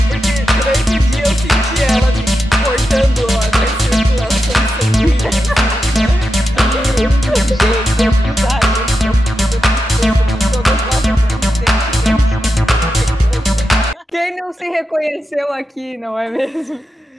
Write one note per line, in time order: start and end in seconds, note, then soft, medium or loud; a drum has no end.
0.11 0.18 A2 medium
0.23 0.43 A1 medium
0.23 0.31 G3 medium
0.23 closed hi-hat medium
0.23 open hi-hat loud
0.36 closed hi-hat medium
0.49 0.60 A3 medium
0.49 kick loud
0.49 snare loud
0.49 clap loud
0.49 closed hi-hat medium
0.62 closed hi-hat soft
0.74 0.94 G1 loud
0.74 0.81 A2 medium
0.74 closed hi-hat medium
0.74 open hi-hat loud
0.87 0.98 A3 loud
0.87 kick medium
0.87 closed hi-hat medium
1.00 kick loud
1.00 closed hi-hat medium
1.13 1.20 A2 medium
1.13 snare soft
1.13 closed hi-hat medium
1.25 1.45 A1 loud
1.25 1.32 G3 medium
1.25 closed hi-hat medium
1.25 open hi-hat loud
1.38 snare soft
1.38 closed hi-hat medium
1.51 1.61 A3 medium
1.51 kick loud
1.51 snare loud
1.51 clap loud
1.51 closed hi-hat medium
1.63 snare medium
1.63 closed hi-hat soft
1.76 1.96 A1 medium
1.76 1.83 A2 medium
1.76 open hi-hat medium
1.89 1.99 A3 loud
1.89 closed hi-hat medium
2.02 kick loud
2.02 closed hi-hat medium
2.14 2.21 A2 medium
2.14 snare soft
2.27 2.47 A1 medium
2.27 2.34 G3 medium
2.27 closed hi-hat medium
2.27 open hi-hat loud
2.40 closed hi-hat medium
2.52 2.63 A3 medium
2.52 kick loud
2.52 snare loud
2.52 clap loud
2.52 closed hi-hat medium
2.65 closed hi-hat medium
2.78 2.97 G1 loud
2.78 2.85 A2 medium
2.78 closed hi-hat medium
2.78 open hi-hat medium
2.91 3.01 A3 loud
2.91 kick medium
2.91 closed hi-hat medium
3.03 kick loud
3.03 closed hi-hat medium
3.16 3.23 A2 medium
3.16 snare medium
3.16 closed hi-hat medium
3.29 3.48 A1 loud
3.29 3.36 G3 medium
3.29 snare medium
3.29 closed hi-hat medium
3.29 open hi-hat medium
3.41 snare loud
3.41 closed hi-hat medium
3.54 3.65 A3 medium
3.54 kick loud
3.54 snare loud
3.54 clap loud
3.54 closed hi-hat medium
3.67 snare medium
3.67 closed hi-hat soft
3.67 closed hi-hat medium
3.79 3.99 A1 medium
3.79 3.87 A2 medium
3.79 snare medium
3.79 closed hi-hat medium
3.79 open hi-hat medium
3.91 4.03 A3 loud
3.91 snare loud
3.91 closed hi-hat medium
4.05 kick loud
4.05 closed hi-hat medium
4.18 4.25 A2 medium
4.18 closed hi-hat soft
4.30 4.50 A1 medium
4.30 4.37 G3 medium
4.30 snare medium
4.30 closed hi-hat medium
4.30 open hi-hat loud
4.36 snare medium
4.36 closed hi-hat medium
4.43 snare medium
4.43 closed hi-hat medium
4.50 snare medium
4.50 closed hi-hat medium
4.56 4.66 A3 medium
4.56 kick loud
4.56 snare loud
4.56 clap loud
4.56 closed hi-hat medium
4.68 closed hi-hat medium
4.68 closed hi-hat soft
4.81 4.88 A2 medium
4.81 5.01 A2 loud
4.81 closed hi-hat medium
4.81 open hi-hat loud
4.94 5.04 A3 loud
4.94 kick medium
4.94 closed hi-hat medium
5.07 kick loud
5.07 closed hi-hat medium
5.19 5.26 A2 medium
5.19 snare soft
5.19 closed hi-hat medium
5.32 5.52 A1 loud
5.32 5.39 G3 medium
5.32 closed hi-hat medium
5.32 open hi-hat loud
5.45 snare soft
5.45 closed hi-hat medium
5.57 5.68 A3 medium
5.57 kick loud
5.57 snare loud
5.57 clap loud
5.57 closed hi-hat medium
5.70 snare medium
5.70 closed hi-hat soft
5.82 6.03 A1 medium
5.82 5.90 A2 medium
5.82 open hi-hat medium
5.82 open hi-hat loud
5.96 6.06 A3 loud
5.96 closed hi-hat medium
6.08 kick loud
6.08 closed hi-hat medium
6.21 6.28 A2 medium
6.21 snare soft
6.34 6.53 A1 medium
6.34 6.41 G3 medium
6.34 closed hi-hat medium
6.34 open hi-hat loud
6.46 closed hi-hat medium
6.59 6.70 A3 medium
6.59 kick loud
6.59 snare loud
6.59 clap loud
6.59 closed hi-hat medium
6.72 closed hi-hat medium
6.84 7.04 G1 loud
6.84 6.92 A2 medium
6.84 closed hi-hat medium
6.84 open hi-hat loud
6.97 7.08 A3 loud
6.97 kick medium
6.97 closed hi-hat medium
7.10 kick loud
7.10 closed hi-hat medium
7.23 7.30 A2 medium
7.23 snare soft
7.23 closed hi-hat medium
7.35 7.55 A1 loud
7.35 7.43 G3 medium
7.35 closed hi-hat medium
7.35 open hi-hat loud
7.48 closed hi-hat medium
7.61 7.71 A3 medium
7.61 kick loud
7.61 snare loud
7.61 clap loud
7.61 closed hi-hat medium
7.73 snare soft
7.73 closed hi-hat soft
7.86 8.06 A1 medium
7.86 7.93 A2 medium
7.86 closed hi-hat medium
7.86 open hi-hat loud
7.99 8.10 A3 loud
7.99 snare soft
7.99 closed hi-hat medium
8.12 kick loud
8.12 closed hi-hat medium
8.25 8.32 A2 medium
8.37 8.57 A1 medium
8.37 8.44 G3 medium
8.37 closed hi-hat medium
8.37 open hi-hat loud
8.50 closed hi-hat medium
8.62 8.73 A3 medium
8.62 kick loud
8.62 snare loud
8.62 clap loud
8.62 closed hi-hat medium
8.75 closed hi-hat medium
8.75 closed hi-hat soft
8.88 9.08 G1 loud
8.88 8.95 A2 medium
8.88 closed hi-hat medium
8.88 open hi-hat loud
9.01 9.11 A3 loud
9.01 kick medium
9.01 closed hi-hat medium
9.13 kick loud
9.13 closed hi-hat medium
9.26 9.33 A2 medium
9.26 snare soft
9.26 closed hi-hat soft
9.39 9.59 A1 loud
9.39 9.46 G3 medium
9.39 closed hi-hat medium
9.39 open hi-hat loud
9.51 snare soft
9.51 closed hi-hat medium
9.64 9.75 A3 medium
9.64 kick loud
9.64 snare loud
9.64 clap loud
9.64 closed hi-hat medium
9.77 snare soft
9.77 closed hi-hat soft
9.89 10.09 A1 medium
9.89 9.97 A2 medium
9.89 open hi-hat medium
9.89 open hi-hat loud
10.02 10.13 A3 loud
10.02 closed hi-hat medium
10.15 kick loud
10.15 closed hi-hat medium
10.28 10.35 A2 medium
10.28 snare soft
10.41 10.60 A1 medium
10.41 10.48 G3 medium
10.41 closed hi-hat medium
10.41 open hi-hat loud
10.53 closed hi-hat medium
10.66 10.77 A3 medium
10.66 kick loud
10.66 snare loud
10.66 clap loud
10.66 closed hi-hat medium
10.79 closed hi-hat medium
10.91 11.11 G1 loud
10.91 10.98 A2 medium
10.91 closed hi-hat medium
10.91 open hi-hat loud
11.04 11.15 A3 loud
11.04 kick medium
11.04 closed hi-hat medium
11.17 kick loud
11.17 closed hi-hat medium
11.30 11.37 A2 medium
11.30 snare soft
11.30 closed hi-hat soft
11.42 11.62 A1 loud
11.42 11.49 G3 medium
11.42 closed hi-hat medium
11.42 open hi-hat loud
11.55 closed hi-hat medium
11.67 11.78 A3 medium
11.67 kick loud
11.67 snare loud
11.67 clap loud
11.67 closed hi-hat medium
11.81 snare soft
11.81 closed hi-hat soft
11.93 12.13 A1 medium
11.93 12.00 A2 medium
11.93 closed hi-hat medium
11.93 open hi-hat loud
12.05 12.16 A3 loud
12.05 snare soft
12.05 closed hi-hat medium
12.19 kick loud
12.19 closed hi-hat medium
12.31 12.38 A2 medium
12.44 12.64 A1 medium
12.44 12.48 A3 medium
12.44 closed hi-hat medium
12.44 open hi-hat loud
12.57 12.64 A2 medium
12.57 closed hi-hat medium
12.69 12.76 A2 medium
12.69 kick loud
12.69 snare loud
12.69 clap loud
12.69 closed hi-hat medium
12.82 12.89 E3 medium
12.82 closed hi-hat soft
12.82 closed hi-hat medium
12.95 13.14 G1 loud
12.95 13.02 A2 loud
12.95 closed hi-hat medium
12.95 open hi-hat loud
13.08 13.15 A2 medium
13.08 kick medium
13.08 closed hi-hat medium
13.20 kick loud
13.20 closed hi-hat medium
13.33 13.40 A2 medium
13.33 snare soft
13.33 closed hi-hat soft
13.45 13.65 A1 loud
13.45 13.53 G3 medium
13.45 closed hi-hat medium
13.45 open hi-hat loud
13.58 snare soft
13.58 closed hi-hat medium
13.71 13.82 A3 medium
13.71 kick loud
13.71 snare loud
13.71 clap loud
13.71 closed hi-hat medium
13.84 snare medium
13.84 closed hi-hat soft